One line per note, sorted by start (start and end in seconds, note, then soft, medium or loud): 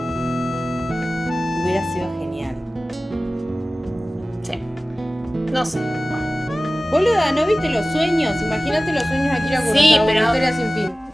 0.00 0.16 E2 medium
0.00 0.11 B2 medium
0.00 0.89 E3 medium
0.00 0.12 G#3 medium
0.00 0.52 B3 medium
0.00 0.12 G#4 medium
0.00 0.94 E5 medium
0.15 0.90 B2 medium
0.53 1.25 B3 medium
0.89 2.42 E3 medium
0.89 2.34 A3 medium
0.89 1.31 F#5 medium
1.27 2.39 B3 medium
1.27 2.13 A5 medium
1.63 2.34 F#2 medium
2.01 4.61 E4 medium
2.39 4.21 A#2 medium
2.76 2.93 B3 medium
2.93 4.61 C#4 soft
3.11 4.56 F#3 medium
3.11 4.56 A#3 medium
3.48 3.85 F#2 medium
3.85 4.23 G#2 medium
4.22 4.60 A#2 medium
4.60 5.35 B2 medium
4.98 5.74 B3 medium
5.34 5.68 E3 medium
5.34 5.68 A3 medium
5.72 6.47 B2 medium
5.72 6.46 D#3 medium
5.72 6.47 A3 medium
5.72 6.09 D#4 medium
5.72 6.81 F#4 medium
5.72 6.44 F#5 medium
6.11 6.80 D#4 medium
6.47 6.80 D#3 medium
6.47 6.80 A3 soft
6.47 7.61 D#5 medium
6.83 9.04 E2 medium
7.21 7.94 D#4 medium
7.58 9.79 E3 medium
7.58 9.02 G#3 medium
7.58 8.73 F#5 loud
7.95 9.02 D#4 medium
8.31 9.01 B2 medium
8.69 9.02 G#4 medium
8.69 9.83 G#5 loud
9.05 10.89 E2 medium
9.43 10.89 C#4 medium
9.79 10.89 E3 medium
9.79 10.89 G#3 medium
9.79 10.21 A5 medium
10.19 10.89 F#5 medium